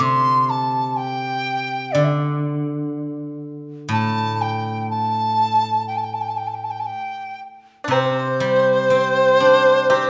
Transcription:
0.00 1.96 C3 soft
0.00 0.99 D3 soft
0.00 0.27 A3 soft
0.00 0.51 D4 soft
0.00 0.75 E4 soft
0.00 0.99 A4 soft
0.00 0.51 C6 medium
0.50 0.98 A5 medium
0.97 1.94 G5 medium
1.92 4.89 D3 soft
1.92 2.06 D5 medium
2.04 2.06 E5 medium
3.89 6.89 A2 soft
3.93 4.43 A5 medium
4.41 4.90 G5 medium
4.90 5.86 A5 medium
5.88 5.98 G5 medium
5.97 6.05 A5 medium
6.04 6.15 G5 medium
6.14 6.23 A5 medium
6.21 6.30 G5 medium
6.29 6.39 A5 medium
6.37 6.49 G5 medium
6.47 6.56 A5 soft
6.54 6.65 G5 soft
6.64 6.72 A5 soft
6.71 6.81 G5 medium
6.80 6.87 A5 soft
6.86 7.40 G5 medium
7.84 10.09 C3 soft
7.84 7.91 D4 soft
7.90 9.86 C4 medium
7.90 10.09 C5 medium
7.90 high woodblock medium
8.40 10.09 G3 soft
8.90 10.09 C4 soft
9.40 10.09 D4 soft
9.90 10.09 C4 medium
9.90 10.09 G4 soft
9.90 high woodblock soft

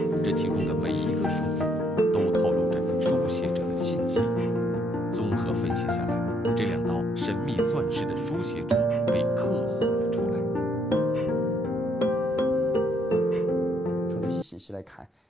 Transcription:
0.00 0.11 D#3 medium
0.00 1.94 G3 medium
0.00 0.30 A#3 soft
0.00 1.93 A#3 medium
0.00 4.13 D#4 medium
0.00 0.54 G4 medium
0.12 0.49 D#3 medium
0.32 0.67 A#3 medium
0.50 0.86 D#3 medium
0.69 1.04 A#3 soft
0.87 1.23 D#3 medium
1.06 1.41 A#3 soft
1.24 1.59 D#3 medium
1.24 1.58 G5 medium
1.43 1.78 A#3 medium
1.60 1.96 D#3 soft
1.60 1.94 D#5 medium
1.79 1.97 A#3 soft
1.97 2.32 F3 medium
1.97 6.42 F3 medium
1.97 4.15 A4 medium
1.97 2.35 A4 medium
2.15 2.50 C4 soft
2.33 2.69 F3 medium
2.33 3.05 C5 medium
2.52 2.88 C4 medium
2.70 3.05 F3 soft
2.89 3.24 C4 soft
3.06 3.42 F3 medium
3.06 3.76 C5 medium
3.25 3.60 C4 soft
3.44 3.79 F3 soft
3.62 3.97 C4 soft
3.80 4.16 F3 soft
3.99 4.17 C4 soft
4.16 5.30 A#2 medium
4.16 6.43 D4 medium
4.16 5.65 A#4 medium
4.16 6.43 A#4 medium
4.36 4.72 F3 soft
4.55 5.69 F4 soft
4.74 5.12 F3 soft
4.94 6.07 D4 soft
5.13 5.49 F3 soft
5.32 6.43 A#2 medium
5.50 5.87 F3 soft
5.70 6.44 F4 soft
5.70 5.87 G5 medium
5.88 6.26 F3 soft
5.88 6.06 F5 medium
6.08 6.45 D4 soft
6.08 6.44 D5 medium
6.28 6.46 F3 soft
6.45 8.67 A#2 medium
6.45 8.68 D3 medium
6.45 8.68 C4 medium
6.45 7.57 A#4 medium
6.45 8.68 A#4 medium
6.85 8.30 F3 soft
7.22 7.95 D4 soft
7.59 8.32 F4 medium
7.59 8.74 A#4 medium
7.96 8.68 D4 soft
8.34 8.70 F4 soft
8.70 10.89 A#2 medium
8.70 10.87 A#2 medium
8.70 10.89 F3 medium
8.70 10.89 A#3 medium
8.70 10.89 G4 medium
8.70 9.05 D5 medium
9.07 10.51 F3 soft
9.07 9.84 C5 loud
9.44 10.16 G3 medium
9.81 10.88 A#3 medium
9.81 10.60 A#4 medium
10.18 10.89 G3 medium
10.55 10.91 D4 soft
10.91 13.07 D#3 medium
10.91 13.09 D#3 medium
10.91 13.09 C4 medium
10.91 13.09 G4 medium
10.91 12.00 C5 medium
11.28 12.70 A#3 medium
11.64 12.36 C4 medium
12.01 12.73 G4 medium
12.01 12.37 C5 medium
12.38 13.09 C4 soft
12.38 12.76 C5 medium
12.74 13.10 G4 soft
12.74 13.12 A#4 medium
13.11 14.42 F3 medium
13.11 13.84 F3 medium
13.11 14.42 C4 medium
13.11 14.42 A4 medium
13.48 14.21 C4 soft
13.85 14.42 F3 soft
14.23 14.42 C4 medium

